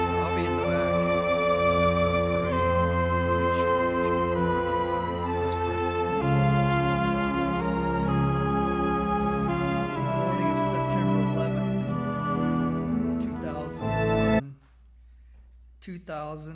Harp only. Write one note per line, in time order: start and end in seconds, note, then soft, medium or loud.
0.00 0.64 F3 soft
0.00 2.46 A3 soft
0.00 0.40 C4 soft
0.00 0.16 F4 soft
0.00 1.34 A4 soft
0.17 0.88 F4 soft
0.41 1.11 C4 soft
0.65 2.50 F3 soft
0.89 2.04 F4 soft
1.12 2.27 C4 soft
1.35 1.81 A4 soft
1.82 3.20 A4 soft
2.06 2.74 F4 soft
2.28 2.97 C4 soft
2.51 4.36 F3 soft
2.75 3.89 F4 soft
2.98 4.11 C4 soft
3.21 3.66 A4 soft
3.67 5.04 A4 soft
3.90 4.58 F4 soft
4.13 4.81 C4 soft
4.37 8.27 F3 soft
4.59 5.74 F4 soft
4.82 5.97 C4 soft
5.05 5.51 A4 soft
5.29 6.25 C5 soft
5.52 6.25 A4 soft
5.75 6.90 F4 soft
5.98 6.25 C4 soft
6.21 8.06 C#3 soft
6.45 7.83 G#3 soft
6.67 7.60 C#4 soft
6.91 7.36 F4 soft
7.14 9.00 G#4 soft
7.37 8.77 F4 soft
7.61 8.29 C#4 soft
7.84 8.53 G#3 soft
8.07 10.00 C#3 soft
8.31 9.48 C#4 soft
8.54 9.71 G#3 soft
8.78 9.24 F4 soft
9.02 10.00 G#4 soft
9.25 10.00 F4 soft
9.49 10.00 C#4 soft
9.72 10.00 G#3 soft
9.96 11.92 C3 soft
10.19 11.62 G3 soft
10.43 11.37 D4 soft
10.67 11.13 G4 soft
10.91 11.92 C5 soft
11.15 11.92 G4 soft
11.39 13.85 D4 soft
11.63 11.92 G3 soft
11.88 13.86 E3 soft
12.12 13.55 B3 soft
12.36 13.32 E4 soft
12.61 13.07 G#4 soft
12.85 13.85 B4 soft
13.09 13.85 G#4 soft
13.33 14.40 E4 soft
13.57 13.85 B3 soft
13.81 14.40 A2 soft
14.28 14.40 E3 soft